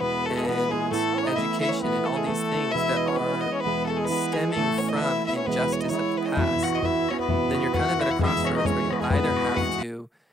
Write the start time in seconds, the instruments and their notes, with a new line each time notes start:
0.00 steel-string acoustic guitar E2 B2 E3 G#3 B3 E4, trombone B3, fiddle B4
0.26 trombone A3, fiddle A4
0.36 trombone G#3, fiddle G#4
0.46 steel-string acoustic guitar E3 G#3 B3 E4, trombone B3, fiddle B4
0.70 trombone G#3, steel-string acoustic guitar G#3 B3 E4, fiddle G#4
0.74 steel-string acoustic guitar E3
0.90 steel-string acoustic guitar A2 E3 A3 B3 E4, trombone A3, fiddle A4
1.14 trombone C#4, fiddle C#5
1.26 trombone D#4, fiddle D#5
1.35 steel-string acoustic guitar E3 A3 B3, trombone E4, fiddle E5
1.40 steel-string acoustic guitar E4
1.60 trombone E4, fiddle E5
1.69 trombone C#4, fiddle C#5
1.80 steel-string acoustic guitar A2 E3 B3, trombone B3, fiddle B4
1.84 steel-string acoustic guitar A3 E4
2.05 trombone A3, fiddle A4
2.16 trombone G#3, fiddle G#4
2.27 steel-string acoustic guitar E3 A3 B3 E4, trombone A3, fiddle A4
2.53 steel-string acoustic guitar A3 B3 E4
2.71 steel-string acoustic guitar E2 B2 E3, trombone E4, fiddle E5
2.75 steel-string acoustic guitar G#3 B3 E4
2.97 fiddle D#5
3.08 trombone C#4, fiddle C#5
3.16 steel-string acoustic guitar E3 G#3, trombone B3, fiddle B4
3.21 steel-string acoustic guitar B3 E4
3.27 trombone C#4
3.36 trombone B3
3.41 fiddle D#5
3.46 steel-string acoustic guitar E3 G#3 B3 E4, fiddle D#5
3.51 trombone C#4, fiddle C#5
3.60 trombone B3, fiddle B4
3.66 steel-string acoustic guitar E2 B2 E3 G#3 B3 E4
3.86 trombone A3, fiddle A4
3.96 trombone G#3, fiddle G#4
4.05 fiddle B4
4.10 steel-string acoustic guitar E3 G#3 B3 E4, trombone B3
4.33 trombone G#3, fiddle G#4
4.51 fiddle A4
4.56 steel-string acoustic guitar A2 E3 A3 B3 E4, trombone A3
4.78 trombone C#4, fiddle C#5
4.88 fiddle D#5
4.93 trombone D#4
4.97 fiddle E5
5.01 steel-string acoustic guitar E3 A3 B3 E4, trombone E4
5.26 steel-string acoustic guitar B3 E4, trombone E4, fiddle E5
5.30 steel-string acoustic guitar A3
5.36 trombone C#4, fiddle C#5
5.46 steel-string acoustic guitar E2 B2 E3 G#3 B3 E4, trombone B3, fiddle B4
5.72 fiddle C#5
5.80 trombone D#4, fiddle D#5
5.90 steel-string acoustic guitar E3 G#3 B3, trombone E4, fiddle C#5
5.94 steel-string acoustic guitar E4
6.17 trombone B3, fiddle B4
6.26 trombone C#4 D#4, fiddle D#5
6.36 steel-string acoustic guitar B2 E3 B3 E4 F#4, trombone E4, fiddle E5, bodhran
6.63 trombone F#4, fiddle F#5, bodhran
6.73 fiddle D#5, bodhran
6.82 steel-string acoustic guitar E3 B3 E4 F#4, trombone E4, fiddle E5, bodhran
7.09 steel-string acoustic guitar B3 E4 F#4, trombone C#4, fiddle C#5, bodhran
7.19 trombone B3, fiddle B4, bodhran
7.28 steel-string acoustic guitar B2 E3 B3 E4 F#4, bodhran
7.55 bodhran
7.73 steel-string acoustic guitar E3 B3 E4 F#4, trombone F#4, fiddle F#5, bodhran
8.00 trombone E4, fiddle E5, bodhran
8.10 fiddle F#5, bodhran
8.19 steel-string acoustic guitar E2 B2 E3 G#3 B3 G#4, trombone E4, fiddle E5, bodhran
8.45 trombone C#4, fiddle C#5, bodhran
8.55 trombone D#4, fiddle D#5, bodhran
8.64 steel-string acoustic guitar E3 G#3 B3 G#4, trombone C#4, fiddle C#5, bodhran
8.91 steel-string acoustic guitar E3 G#3 B3 G#4, trombone B3, fiddle B4, bodhran
9.00 trombone G#3, fiddle G#4, bodhran
9.10 steel-string acoustic guitar E2 B2 E3 G#3 B3 G#4, trombone B3, fiddle B4, bodhran
9.37 bodhran
9.47 bodhran
9.55 steel-string acoustic guitar E3 G#3 B3 G#4, trombone F#4, fiddle F#5, bodhran